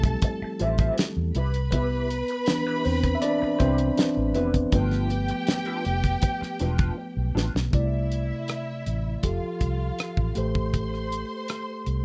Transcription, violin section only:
Already playing: A4 A5
1.35 B4 B5
4.73 G4 G5
7.73 E4 E5
9.24 F4 F5
10.36 C5 C6

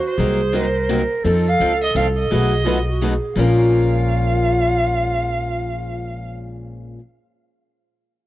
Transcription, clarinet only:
Already playing: F#4
0.18 G#4
0.55 A#4
1.24 A4
2.30 G#4
2.65 F4
2.82 G#4
2.90 F#4
3.02 G#4
3.39 F4

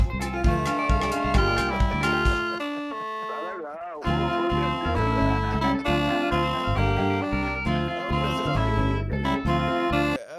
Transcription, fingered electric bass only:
0.13 C2
0.45 D2
0.90 C2
1.24 C2
1.35 G1
1.58 C2
1.93 D2
4.07 D2
4.52 D2
4.85 E2
4.96 A1
5.20 G1
5.54 C#2
5.88 D2
6.32 D2
6.67 G#1
6.77 G1
6.99 G2
7.32 C2
7.66 D2
8.10 D2
8.45 D3
8.55 A1
8.77 G1
9.12 C#2
9.45 D2
9.91 D2

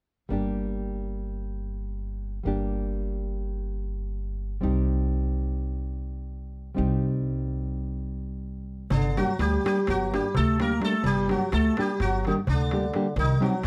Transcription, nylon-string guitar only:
0.29 G3 A#3 D4
0.33 G4
2.43 G3 A#3 D4
2.47 G4
4.61 G3 C4 D#4 G4
6.75 G3 C4 D#4 G4
9.17 G3 A#3 D4 G4
9.64 G3 A#3 D4 G4
10.13 G3 A#3 D4 G4
10.59 G3 A#3 D4 G4
10.80 G3 A#3 D4 G4
11.28 G3 A#3 D4 G4
11.78 G3 A#3 D4 G4
12.26 G3 A#3 D4 G4
12.72 G3 A#3 D4 G4
12.95 G3 A#3 D4 G4
13.40 G3 C4 D#4 G4

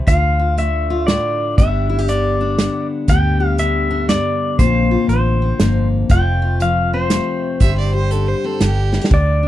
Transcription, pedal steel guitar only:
0.08 F5
0.59 E5
1.07 D5
1.58 E5
2.09 D5
3.09 G5
3.59 E5
4.09 D5
4.59 C5
5.09 C5
6.11 G5
6.62 F5
6.94 C5
9.14 D5

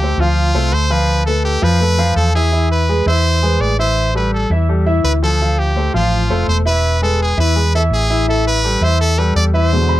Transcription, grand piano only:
0.02 A3 A4 C5
0.20 F3 F4 F5
0.54 A3 A4 C5
0.90 F3 F4 F5
1.27 A3 A4 B4
1.62 F3 F4 F5
1.80 A3 A4 B4
1.98 F3 F4 F5
2.35 E3 E4 E5
2.52 E3 E4 E5
2.89 G#3 G#4 B4
3.07 E3 E4 E5
3.43 G#3 G#4 B4
3.79 E3 E4 E5
4.15 G3 G4 A4
4.51 E3 E4 E5
4.69 G3 G4 A4
4.86 E3 E4 E5
5.23 F3 F4 F5
5.41 F3 F4 F5
5.76 A3 A4 C5
5.94 F3 F4 F5
6.30 A3 A4 C5
6.65 E3 E4 E5
7.02 G#3 G#4 B4
7.37 E3 E4 E5
7.56 G#3 G#4 B4
7.74 E3 E4 E5
8.10 E3 E4 E5
8.27 E3 E4 E5
8.64 G3 G4 A4
8.81 E3 E4 E5
9.18 G3 G4 A4
9.54 E3 E4 E5
9.72 B2 D3 G#3
9.89 B5

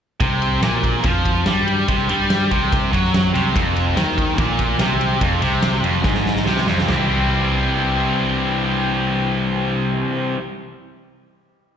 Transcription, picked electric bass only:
0.21 C2
0.62 A#1
1.04 F2
1.47 G2
1.89 C2
2.10 G2
2.51 C2
2.94 F#2
3.33 C2
3.55 F1
3.97 D#2
4.38 A#1
4.78 C2
5.21 F1
5.41 C2
5.82 F1
6.04 G#1
6.47 C2
6.68 F1
6.89 C2

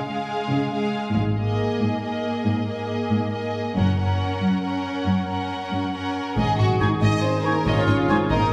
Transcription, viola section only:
0.11 G#3
0.75 G#3
1.38 A#3
2.02 A#3
2.66 A#3
3.32 A#3
3.76 C#4
3.99 C#4
4.63 C#4
5.29 C#4
5.95 C#4
7.66 F4
8.31 D#4

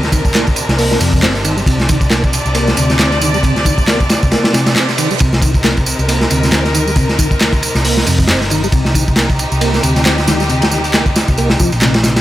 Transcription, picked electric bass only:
Already playing: D2
0.69 C2
1.01 F2
1.23 G1
1.66 C2
2.46 C2
2.77 D2
4.23 C2
5.21 C2
5.99 C2
6.31 D2
7.75 C2
8.07 F2
8.29 G1
8.73 C2
9.52 C2
9.83 D2
11.28 C2
11.60 C2
11.73 A#1

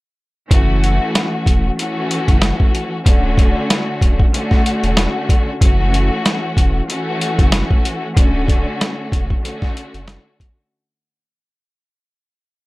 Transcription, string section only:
0.50 E3 A3 C#4 F#4
1.77 E3 A3 C#4 F#4
3.04 D3 A3 C#4 F#4
4.32 D3 A3 C#4 F#4
5.60 E3 A3 C#4 F#4
6.88 E3 A3 C#4 F#4
8.15 D3 A3 C#4 F#4
9.43 D3 A3 C#4 F#4

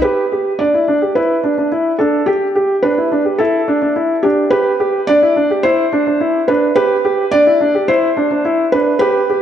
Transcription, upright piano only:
0.04 G4
0.32 G4
0.60 D4
0.74 E4
0.88 D4
1.02 G4
1.16 E4
1.44 D4
1.58 D4
1.72 E4
2.00 D4
2.28 G4
2.56 G4
2.84 D4
2.98 E4
3.12 D4
3.25 G4
3.40 E4
3.68 D4
3.82 D4
3.96 E4
4.24 D4
4.52 G4
4.80 G4
5.08 D4
5.22 E4
5.36 D4
5.51 G4
5.64 E4
5.93 D4
6.07 D4
6.20 E4
6.49 D4
6.76 G4
7.05 G4
7.33 D4
7.47 E4
7.61 D4
7.75 G4
7.89 E4
8.17 D4
8.31 D4
8.45 E4
8.73 D4
9.01 G4
9.30 G4

